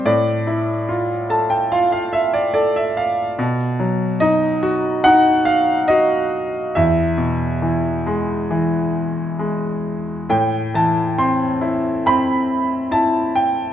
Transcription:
0.06 3.34 A2 medium
0.06 1.67 D5 medium
0.47 2.09 E4 soft
0.89 1.70 F4 soft
1.30 2.52 A4 soft
1.30 1.49 A5 medium
1.50 1.70 G5 medium
1.72 3.35 F4 soft
1.72 1.91 F5 medium
1.92 2.12 F5 medium
2.13 2.32 E5 medium
2.34 2.52 D5 medium
2.54 3.35 A4 soft
2.54 2.74 D5 medium
2.76 2.95 E5 medium
2.97 3.36 F5 medium
3.39 6.71 B2 medium
3.80 5.43 F#3 soft
4.20 5.04 D#4 soft
4.20 5.07 D#5 medium
4.63 5.88 F#4 soft
5.04 6.72 D#4 medium
5.04 5.48 F#5 loud
5.45 5.86 F5 medium
5.88 6.73 F#4 soft
5.88 6.77 D#5 medium
6.75 10.27 E2 medium
6.75 8.46 E5 medium
7.17 8.91 B2 soft
7.62 8.49 E3 soft
8.07 9.38 G#3 soft
8.51 10.26 E3 soft
9.39 10.27 G#3 soft
10.30 13.72 A2 soft
10.30 10.76 G5 medium
10.74 12.45 E3 soft
10.74 11.20 A5 medium
11.18 12.05 C4 soft
11.18 12.02 C6 medium
11.61 12.90 E4 soft
12.06 13.73 C4 soft
12.06 12.95 B5 medium
12.91 13.73 E4 soft
12.91 13.36 A5 medium
13.35 13.73 G5 medium

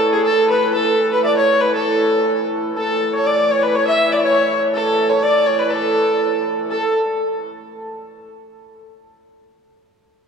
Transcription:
0.00 2.75 A2 medium
0.00 2.75 E3 medium
0.00 0.11 A4 loud
0.00 0.11 A4 medium
0.00 0.19 A4 medium
0.00 0.51 B4 medium
0.00 1.30 C#5 loud
0.13 0.33 G#4 medium
0.13 0.24 G#4 medium
0.13 0.26 G#4 medium
0.25 0.49 A4 loud
0.25 0.49 A4 medium
0.25 0.75 A4 loud
0.50 0.74 B4 medium
0.50 0.77 B4 medium
0.50 1.15 B4 medium
0.74 1.10 A4 medium
0.74 1.77 A4 medium
1.11 1.24 B4 medium
1.11 1.23 B4 medium
1.11 1.64 B4 medium
1.23 1.45 D5 loud
1.23 1.36 D5 loud
1.23 1.39 D5 medium
1.23 1.26 E5 medium
1.37 1.62 C#5 loud
1.37 1.69 C#5 medium
1.37 3.13 C#5 medium
1.61 1.74 B4 medium
1.61 3.61 B4 medium
1.69 1.76 B4 medium
1.75 2.46 A4 medium
1.75 2.47 A4 medium
1.75 2.76 A4 medium
2.75 6.77 A2 medium
2.75 6.77 E3 medium
2.75 3.14 A4 medium
2.75 4.73 A4 medium
2.75 3.11 A4 medium
3.12 3.18 C#5 medium
3.12 3.32 C#5 medium
3.12 3.28 C#5 loud
3.26 3.51 D5 loud
3.26 3.81 D5 medium
3.26 3.53 D5 loud
3.49 3.62 C#5 medium
3.49 3.64 C#5 medium
3.62 3.75 B4 medium
3.62 5.60 B4 medium
3.62 3.77 B4 medium
3.74 3.87 C#5 loud
3.74 4.18 C#5 loud
3.74 3.87 C#5 loud
3.85 6.15 E5 medium
3.85 4.10 E5 medium
3.85 4.14 E5 loud
4.11 4.23 D5 medium
4.11 4.22 D5 medium
4.11 4.29 D5 medium
4.23 4.58 C#5 medium
4.23 4.58 C#5 loud
4.23 5.12 C#5 medium
4.73 5.08 A4 medium
4.73 5.73 A4 medium
4.73 5.11 A4 loud
5.09 5.24 C#5 medium
5.09 5.22 C#5 medium
5.09 5.28 C#5 medium
5.22 5.55 D5 loud
5.22 5.47 D5 loud
5.22 5.62 D5 loud
5.46 5.60 C#5 medium
5.46 8.04 C#5 medium
5.59 5.72 B4 medium
5.59 5.73 B4 medium
5.59 8.34 B4 medium
5.71 6.46 A4 medium
5.71 6.43 A4 medium
6.70 6.94 A4 medium
6.70 6.95 A4 loud

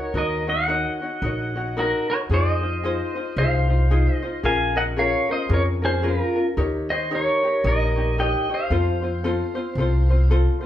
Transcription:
0.00 0.14 D#4 soft
0.00 0.14 F#4 soft
0.00 0.13 A#4 medium
0.00 0.14 C#5 soft
0.00 0.18 C#5 medium
0.14 0.84 D#2 medium
0.14 0.47 D#4 medium
0.14 0.47 F#4 medium
0.14 0.47 A#4 medium
0.14 0.46 A#4 medium
0.14 0.46 C#5 medium
0.18 0.48 D#5 medium
0.47 0.68 D#4 soft
0.47 0.68 F#4 soft
0.47 0.68 C#5 medium
0.47 1.73 D#5 medium
0.47 1.81 F#5 medium
0.68 1.01 D#4 medium
0.68 1.01 F#4 medium
0.68 1.01 A#4 medium
0.68 1.00 C#5 medium
1.01 1.22 D#4 soft
1.01 1.23 F#4 soft
1.01 1.23 C#5 soft
1.22 1.92 A#1 medium
1.22 1.55 D#4 medium
1.22 1.56 F#4 medium
1.22 1.55 A#4 medium
1.22 1.54 C#5 medium
1.56 1.76 D#4 soft
1.56 1.77 F#4 medium
1.56 1.77 C#5 soft
1.77 2.09 D#4 medium
1.77 2.09 F#4 medium
1.77 2.08 F#4 medium
1.77 2.09 A#4 medium
1.77 2.08 C#5 medium
2.10 2.31 D#4 soft
2.10 2.31 F#4 soft
2.10 2.15 A#4 medium
2.10 2.30 C#5 soft
2.10 2.17 C#5 medium
2.29 2.99 F2 medium
2.29 2.62 D#4 medium
2.29 2.62 F4 medium
2.29 2.62 G#4 medium
2.29 2.60 C5 medium
2.34 3.35 C5 medium
2.34 3.42 D#5 medium
2.61 2.83 D#4 soft
2.61 2.83 F4 soft
2.61 2.83 C5 soft
2.84 3.16 D#4 medium
2.84 3.16 F4 medium
2.84 3.16 G#4 medium
2.84 3.14 C5 medium
3.15 3.38 D#4 soft
3.15 3.37 F4 medium
3.15 3.37 C5 medium
3.37 4.06 C2 medium
3.37 3.69 D#4 medium
3.37 3.69 F4 medium
3.37 3.70 G#4 medium
3.37 4.40 C5 medium
3.37 3.67 C5 medium
3.37 4.15 F5 medium
3.69 3.90 D#4 soft
3.69 3.90 F4 soft
3.69 3.90 C5 soft
3.91 4.23 D#4 medium
3.91 4.23 F4 medium
3.91 4.22 G#4 medium
3.91 4.21 C5 medium
4.15 4.44 D#5 medium
4.22 4.44 D#4 soft
4.22 4.43 F4 soft
4.22 4.44 C5 medium
4.43 5.13 A#1 medium
4.43 4.76 C#4 medium
4.43 4.76 F4 medium
4.43 4.76 G#4 medium
4.43 4.74 A#4 medium
4.43 4.74 F5 medium
4.43 4.78 G#5 medium
4.75 4.96 C#4 soft
4.75 4.96 F4 soft
4.75 4.97 A#4 soft
4.75 4.82 D#5 medium
4.75 4.83 F#5 medium
4.96 5.29 C#4 medium
4.96 5.29 F4 medium
4.96 5.29 G#4 medium
4.96 5.28 A#4 medium
4.96 5.28 C#5 medium
4.96 5.31 F5 loud
5.29 5.48 C#4 soft
5.29 5.49 F4 soft
5.29 5.50 A#4 soft
5.29 5.50 C5 medium
5.29 5.53 D#5 medium
5.49 6.19 F2 loud
5.49 5.82 C#4 medium
5.49 5.81 F4 medium
5.49 5.82 G#4 medium
5.49 5.81 A#4 medium
5.53 5.62 A#4 medium
5.53 5.62 C#5 medium
5.82 6.02 C#4 soft
5.82 6.02 F4 soft
5.82 6.03 G#4 medium
5.82 6.02 A#4 soft
5.82 6.06 C5 medium
6.02 6.35 C#4 medium
6.02 6.35 F4 medium
6.02 6.35 G#4 medium
6.02 6.34 A#4 medium
6.08 6.46 F4 medium
6.08 6.46 A#4 medium
6.36 6.57 C#4 soft
6.36 6.57 F4 soft
6.36 6.56 A#4 soft
6.57 7.26 D#2 medium
6.57 6.89 D#4 medium
6.57 6.89 G4 medium
6.57 6.89 A#4 medium
6.57 6.89 C#5 medium
6.90 7.10 D#4 soft
6.90 7.10 G4 soft
6.90 7.10 C5 medium
6.90 7.10 C#5 soft
6.90 7.12 D#5 medium
7.11 7.43 D#4 medium
7.11 7.43 G4 medium
7.11 7.43 A#4 medium
7.11 7.42 C#5 medium
7.15 7.63 A#4 medium
7.15 7.68 C#5 medium
7.44 7.63 D#4 soft
7.44 7.64 G4 soft
7.44 7.64 C#5 medium
7.64 8.33 A#1 medium
7.64 7.96 D#4 medium
7.64 7.96 G4 medium
7.64 7.96 A#4 medium
7.64 7.95 C#5 medium
7.64 8.20 D#5 medium
7.68 8.16 A#4 medium
7.96 8.18 D#4 soft
7.96 8.18 G4 soft
7.96 8.17 C#5 medium
8.18 8.50 D#4 medium
8.18 8.49 G4 medium
8.18 8.50 A#4 medium
8.18 8.48 C#5 medium
8.18 8.49 D#5 medium
8.18 8.51 G5 loud
8.50 8.71 D#4 soft
8.50 8.71 G4 soft
8.50 8.70 C#5 soft
8.54 10.28 C5 medium
8.54 10.29 F5 medium
8.70 9.39 F2 medium
8.70 9.03 C4 medium
8.70 9.02 F4 medium
8.70 9.02 A4 medium
8.70 9.01 C5 medium
9.02 9.23 C4 soft
9.02 9.24 F4 soft
9.02 9.23 C5 soft
9.24 9.56 C4 medium
9.24 9.55 F4 medium
9.24 9.56 A4 medium
9.24 9.54 C5 medium
9.55 9.77 C4 soft
9.55 9.77 F4 medium
9.55 9.76 C5 medium
9.75 10.45 C2 medium
9.75 10.09 C4 medium
9.75 10.10 F4 medium
9.75 10.09 A4 medium
9.80 10.09 C5 medium
10.10 10.30 C4 soft
10.10 10.30 F4 soft
10.10 10.30 C5 soft
10.31 10.62 C4 medium
10.31 10.61 F4 medium
10.31 10.62 A4 medium
10.31 10.60 C5 medium
10.61 10.65 F4 soft
10.61 10.65 C5 soft

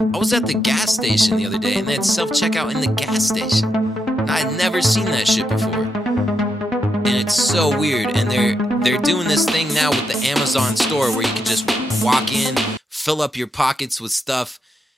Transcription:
0.21 0.25 A3 medium
0.32 0.43 B3 medium
0.43 0.47 A2 loud
0.54 0.61 A3 medium
0.65 0.76 A3 loud
0.88 0.92 A3 medium
0.98 1.09 B3 medium
1.10 1.14 A2 loud
1.21 1.27 A3 medium
1.32 1.42 A3 loud
1.54 1.58 A3 medium
1.65 1.75 B3 medium
1.76 1.80 G3 medium
1.87 1.94 A3 medium
1.98 2.08 G3 medium
2.09 2.19 A3 medium
2.20 2.27 A4 medium
2.31 2.35 D4 medium
2.42 2.52 A3 loud
2.64 2.68 A3 medium
2.75 2.85 C4 medium
2.86 2.90 A2 medium
2.97 3.04 A3 medium
3.08 3.18 A3 medium
3.30 3.34 A3 medium
3.41 3.52 C4 medium
3.52 3.56 A2 loud
3.63 3.70 A3 medium
3.74 3.85 A3 loud
3.96 4.00 A3 medium
4.07 4.18 C4 medium
4.18 4.23 A2 loud
4.29 4.36 A3 medium
4.40 4.51 A3 loud
4.62 4.67 A3 medium
4.73 4.84 C4 medium
4.84 4.89 A2 loud
4.95 5.02 A3 medium
5.07 5.17 A3 loud
5.29 5.33 A3 medium
5.40 5.50 C4 medium
5.51 5.55 A2 loud
5.62 5.69 A3 medium
5.73 5.83 A3 loud
5.95 5.99 G#3 medium
6.06 6.16 B3 medium
6.17 6.21 G#2 medium
6.28 6.35 G#3 medium
6.39 6.49 G#3 loud
6.61 6.65 G#3 medium
6.72 6.82 B3 medium
6.83 6.87 G#2 loud
6.94 7.01 G#3 medium
7.05 7.15 G#3 loud
7.27 7.31 G#3 medium
7.38 7.49 B3 medium
7.49 7.53 G#2 loud
7.60 7.67 G#3 medium
7.71 7.82 G#3 loud
7.93 7.97 G#3 medium
8.04 8.15 B3 medium
8.15 8.20 G#2 loud
8.26 8.33 G#3 medium
8.37 8.48 G#3 medium
8.60 8.64 G#3 medium
8.71 8.81 B3 medium
8.82 8.91 G#3 medium
8.93 8.97 G#3 loud
9.04 9.11 D4 loud
9.26 9.33 G#3 loud
9.37 9.44 E4 medium
9.48 9.58 A3 loud
9.48 kick loud
9.48 snare soft
9.48 closed hi-hat medium
9.70 9.74 A3 medium
9.70 open hi-hat loud
9.81 9.91 C4 medium
9.81 closed hi-hat medium
9.92 9.96 A2 loud
9.92 kick loud
9.92 snare soft
9.92 closed hi-hat medium
10.03 10.10 A3 medium
10.14 10.24 A3 loud
10.14 open hi-hat medium
10.25 closed hi-hat medium
10.36 10.40 A3 medium
10.36 kick loud
10.36 snare soft
10.36 closed hi-hat medium
10.47 10.57 C4 medium
10.58 10.62 A2 loud
10.58 open hi-hat loud
10.69 10.76 A3 medium
10.69 closed hi-hat medium
10.80 10.91 A3 loud
10.80 kick loud
10.80 snare soft
10.80 closed hi-hat medium
11.02 11.06 A3 medium
11.02 open hi-hat medium
11.13 11.24 C4 medium
11.13 closed hi-hat medium
11.24 11.28 A2 loud
11.24 kick loud
11.24 snare soft
11.24 closed hi-hat medium
11.35 11.42 A3 medium
11.46 11.57 A3 loud
11.46 open hi-hat loud
11.57 closed hi-hat medium
11.68 11.72 A3 medium
11.68 kick loud
11.68 snare medium
11.68 closed hi-hat medium
11.79 11.90 C4 medium
11.90 11.95 A2 loud
11.90 open hi-hat medium
12.01 12.08 A3 medium
12.01 closed hi-hat medium
12.12 12.23 A3 loud
12.12 kick loud
12.12 snare medium
12.12 closed hi-hat medium
12.34 12.39 A3 medium
12.34 open hi-hat loud
12.45 12.56 C4 medium
12.45 closed hi-hat medium
12.56 12.61 A2 loud
12.56 kick loud
12.56 snare medium
12.56 closed hi-hat medium
12.68 12.75 A3 medium

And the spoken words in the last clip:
I was at the gas station the other day, and they had self checkout in the gas station, and I had never seen that shit before and it's so weird and they're they're doing this thing now with the Amazon store where you can just walk in, fill up your pockets with stuff,